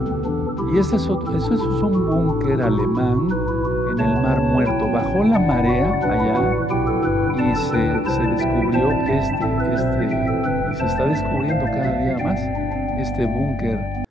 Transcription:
pipe organ
Already playing: C4 A4
0.08 D2 D3
0.25 E2 E3 D4
0.59 C2 C3 E4 G4
0.76 D2 D3
0.93 E2 E3 C4
1.27 A1 A2 C4 A4
1.44 D4
1.61 C2 C3 E4
1.95 A1 A2 F#4
2.13 C4
2.29 D4
2.63 B1 B2 D#4 F#4
2.80 E4
2.97 A1 A2 F#4
3.31 B1 B2 D#4 B4
3.48 E4
3.65 F#4
3.99 C#2 C#3 A3 C#5 A5
4.16 B3
4.34 C#4
4.67 B1 B2 E4 G5
4.83 B3
5.00 A1 A2 C#4
5.35 F#1 F#2 D4 D5 F#5
5.52 E4
5.69 F#4
6.03 B1 B2 D4 B4
6.20 E4
6.37 A1 A2 F#4
6.71 B1 B2 E4 G4 G5
6.87 A4
7.05 G1 G2 B4
7.39 F1 F2 D4 D5 A5
7.56 A4
7.73 D2 D3 D4 B4 G5
8.06 C2 C3 E4 C5 A5
8.24 D5
8.40 B1 B2 E5 G5
8.74 A1 A2 C4 C5 A5
8.91 D5
9.08 G1 G2 E5
9.42 A1 A2 C4 A4 E5
9.60 B4
9.78 B1 B2 C5
10.11 A1 A2 E5 G5
10.28 A4
10.45 G1 G2 B4
10.80 F1 F2 A3 C5 A5
10.98 D5
11.15 G1 G2 E5
11.50 A1 A2 C5 F5
11.67 D5
11.85 B1 B2 E5
12.19 G1 G2 B3 D5 G5
12.37 C4
12.55 D4
12.72 C4
12.89 B3
13.26 A3
13.60 G3
13.95 B3

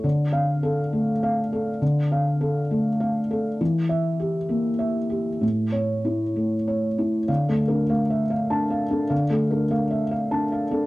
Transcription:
felt piano
0.04 D3
0.32 F5
0.63 A4
0.93 A3
1.23 F5
1.53 A4
1.82 D3
2.12 F5
2.41 A4
2.71 A3
3.00 F5
3.31 A4
3.61 E3
3.89 E5
4.20 G4
4.49 A#3
4.79 E5
5.10 G4
5.41 A2
5.72 C#5
6.05 E4
6.36 A3
6.68 C#5
6.98 E4
7.28 D3 F5
7.49 A3 A4
7.68 D4 A#4
7.89 A3 F5
8.10 E5
8.30 F5
8.50 D4 A5
8.70 F5
8.90 D4 A4
9.10 D3 F5
9.30 A3 A4
9.51 D4 A#4
9.71 A3 F5
9.91 E5
10.11 F5
10.31 D4 A5
10.52 F5
10.71 D4 A4

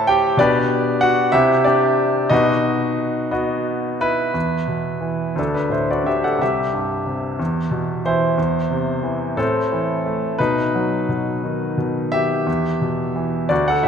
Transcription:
grand piano
Already playing: A2 A4 C5 E5 A5
0.07 G4 G5
0.37 B2 D4 G4 B4 D5
1.01 F#4 F#5
1.32 C3 E4 G4 E5
1.64 D4 G4 D5
2.30 B2 D#4 F#4 B4 D#5
3.31 B3 F#4 D#5
4.01 E4 B4
4.34 E2
4.68 B2
5.01 E3
5.36 D2 D4 A4
5.54 D4 B4
5.70 A2 E4 C5
5.91 F#4 D5
6.04 D3 G4 E5
6.24 A4 F#5
6.39 C2 G4 E5
6.73 G2
7.06 C3
7.39 E2
7.71 B2
8.05 E3 E4 C5
8.38 E2
8.71 C3
9.03 E3
9.37 A2 C4 A4
9.72 E3
10.06 A3
10.38 B2 D#4 B4
10.75 F#3
11.09 B2
11.44 D#3
11.78 B2
12.12 G4 E5
12.46 E2
12.81 B2
13.16 E3
13.49 D2 F#4 D5
13.68 A4 F#5
13.83 A2 E5

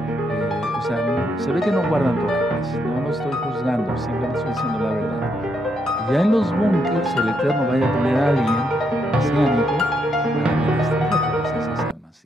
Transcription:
grand piano
Already playing: D#2
0.00 A#2
0.08 A#3
0.18 G#4
0.30 D5
0.41 A#4
0.51 G#5
0.63 D6
0.74 G#5
0.84 A#4
0.96 D5
1.08 G#4
1.17 F#2
1.28 F#3
1.39 A#3
1.50 F#4
1.62 D#5
1.73 A#4
1.84 A#1
1.94 F2
2.06 A#3
2.17 G#4
2.28 D5
2.41 A#4
2.51 D#2
2.62 A#2
2.73 A#3
2.85 F#4
2.96 D#5
3.09 A#4
3.20 F#5
3.32 D#6
3.43 F#5
3.55 A#4
3.67 D#5
3.79 F#4
3.89 D#1 D#2
4.01 A#2
4.13 G4
4.24 D#5
4.34 A#4
4.46 G5
4.57 D#6
4.68 G5
4.79 A#4
4.91 D#5
5.01 A#3
5.12 A#2
5.22 C2
5.33 G2
5.43 G4
5.54 D#5
5.65 C5
5.76 G5
5.86 D#6
5.98 G5
6.08 C5
6.19 D#5
6.30 C4
6.41 G2
6.51 F1 F2
6.63 C3
6.73 G#4
6.85 F5
6.95 C5
7.06 G#5
7.17 F6
7.28 G#5
7.39 C5
7.50 F5
7.61 C4
7.72 C3
7.81 G1 G2
7.94 G3
8.04 G4
8.15 D#5
8.26 A#4
8.36 G5
8.47 D#6
8.58 G5
8.71 A#4
8.80 D#5
8.91 A#3
9.03 G3
9.14 D2
9.24 D3
9.35 G#4
9.46 F5
9.58 A#4
9.68 G#5
9.80 F6
9.92 G#5
10.03 A#4
10.13 F5
10.24 A#3
10.34 D3
10.45 D#1 D#2
10.57 A#2
10.68 F#4
10.79 D#5
10.91 A#4
11.01 F#5
11.12 D#6
11.23 F#5
11.33 A#4
11.45 D#5
11.55 A#3
11.67 A#2
11.79 G#1

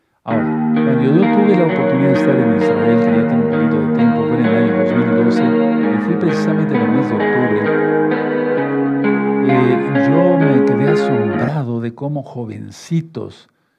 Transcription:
clean electric guitar
0.31 D#2
0.77 D#3
1.23 A#3
1.69 F#3
2.15 D#3
2.61 A#3
3.07 D#2
3.53 D#3
3.99 A#3
4.44 F#3
4.90 D#3
5.36 A#3
5.83 G#2
6.29 D#3
6.74 B3
7.20 G#3
7.66 D#3
8.11 B3
8.57 C#3
9.04 G#3
9.49 F4
9.95 C#4
10.41 G#3
10.87 F4
11.33 D#2

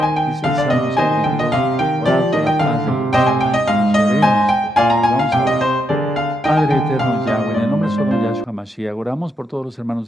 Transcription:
grand piano
Already playing: D#3
0.03 G#5
0.16 G5
0.44 D3 F5
0.58 D5
0.70 C3 D#5
0.97 D#3 C5 D#5 G#5
1.24 D3 G5
1.39 D#5
1.52 C3 F5
1.79 D#3 G5
2.06 F3 G4 D5
2.33 D#3 D#5
2.47 G5
2.59 D3 F5
2.87 C3
3.13 C3 C5 D#5 G5
3.27 G#5
3.41 G5
3.54 D#5
3.68 G#2 F5
3.94 D#5
4.22 C5 D#5 G#5
4.49 G5
4.76 A#2 D5 F5 G#5
4.90 A#5
5.03 G#5
5.19 F5
5.32 C3 G5
5.47 D#5
5.61 C5
5.89 D3 G#4 A#4 D5
6.16 F5
6.44 D#3 A#4 D#5 G5
6.57 G#5
6.70 D3 G5
6.99 C3 F5
7.27 A#2 D#5
7.54 G#2 D5
7.83 G#2 C5
7.98 D5
8.11 A#2 D4 F4 C5

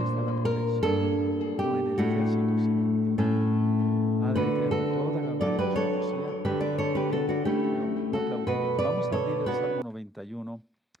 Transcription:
nylon-string guitar
Already playing: A#2 A#3 D4 C5
0.45 A#4
0.83 G2 A#3 D4 A4
1.59 G4
1.98 A2 A3 D4 F#4
3.18 A2 A3 C#4
4.36 D3 F#4 B4
4.71 F#4 A4
5.41 F#3 D4 A4 D5
5.59 G4 B4
5.76 A4 C#5
6.45 D3 G4 B4
6.61 B4 D5
6.78 A4 C#5
6.95 G4 B4
7.13 F#4 A4
7.29 D4 F#4
7.45 A3 C#4 E4 G4
8.13 F#4 A4
8.47 B2 F#4 B4
8.79 B4 D5
9.12 A4 C#5
9.46 B3 D4 F#4 B4

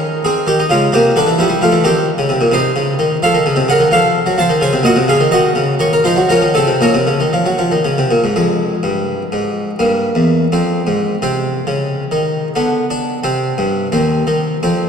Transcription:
harpsichord
Already playing: D#3 C#4 A#4
0.25 C4 G#4
0.47 D#3 G4
0.60 D#4
0.70 C#3 G#3 F4
0.93 C3 A#3 G4
1.16 D3 D4 B4
1.27 E3
1.38 F3 G3 E4
1.49 G3
1.62 F3 A3 F4
1.72 E3
1.84 D#3 C4 G4
2.18 C#3
2.29 C3
2.41 A#2
2.52 C3 D#4 C5
2.76 C#3
2.99 D#3
3.23 F3 A4 F5
3.34 D#3
3.46 C#3
3.56 C3
3.68 C#3 A#4 F#5
3.80 D#3
3.91 F3 A4 F5
4.26 F#3
4.38 F3 C5 A5
4.49 D#3
4.61 C#3 C5 G#5
4.73 C3
4.83 A#2 F#4 D#5
4.96 C3
5.08 C#3 G#4 F5
5.20 D#3
5.31 D#3 F#4 D#5
5.55 C#3
5.79 D#3 C#5
5.93 A#4
6.04 F3 D#4 C5
6.16 F#3
6.29 F3 C#4 A#4
6.42 D#3
6.54 C#3 C4 A4
6.67 C3
6.81 A#2 C#4 A#4
6.94 C3
7.07 C#3
7.20 D#3
7.33 F3
7.46 F#3
7.58 F3
7.71 D#3
7.85 C#3
7.98 C3
8.11 A#2
8.24 G#2
8.36 F2 G#3
8.83 G2
9.32 G#2
9.79 G2 A#3
10.15 E2
10.52 F2 C4
10.87 G#2
11.22 C3 C4
11.67 C#3
12.12 D#3
12.56 D3 B3
12.91 D4
13.24 C3 C4
13.58 G2
13.92 D#2 C4
14.27 D#3
14.63 F2 C4

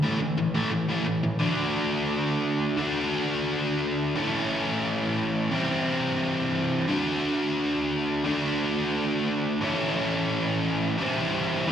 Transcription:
overdriven electric guitar
0.02 A2 E3 A3
0.20 A2 E3
0.37 A2 E3
0.54 A2 E3 A3
0.71 A2 E3
0.89 A2 E3 A3
1.06 A2 E3
1.23 A2 E3
1.39 D3 A3 D4 F#4
2.77 D3 A3 D4 F#4
4.15 A2 E3 A3 C#4 E4
5.51 C3 E3 G3 C4 E4
6.88 D3 A3 D4 F#4
8.24 D3 A3 D4 F#4
9.61 A2 E3 A3 C#4 E4
10.98 C3 E3 G3 C4 E4
11.68 E3

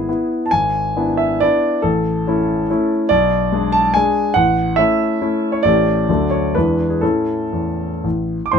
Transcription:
grand piano
Already playing: G#4
0.09 B3 E4
0.46 A5
0.51 G#1 G#5
0.96 B3 D4 E4
1.17 E5
1.40 B3 D4 E4 D5
1.82 A1 A4
2.27 A3 C#4 E4
2.70 A3 C#4 E4
3.09 B1 D5
3.52 G#3 D4 G#4
3.72 A5
3.94 G#3 D4 G#4 G#5
4.34 A1 F#5
4.76 A3 C#4 E4 E5
5.21 A3 C#4 E4
5.52 C#5
5.63 A1 A3 C#4 G4 D5
6.09 D2 F#3 D4 A4
6.31 C#5
6.55 E2 G#3 D4 E4 B4
6.90 G#4
7.01 A2 C#4 E4 A4
7.52 E2
8.04 A1
8.46 D6
8.52 A1 A2 C5 C6

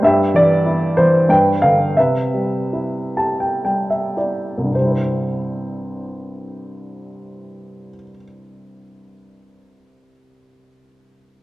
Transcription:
upright piano
0.03 G2 G4 E5
0.34 E3 D5
0.66 E4
0.97 E3 C5
1.29 G2 B4 G5
1.62 D3 F5
1.97 C3 B4 E5
2.34 G3
2.73 E4
3.17 G4 A5
3.40 G5
3.65 G3 G5
3.90 E5
4.17 E4 D5
4.58 C2
4.64 G2
4.71 C3 C5
4.77 G3
4.85 E4
4.92 C5

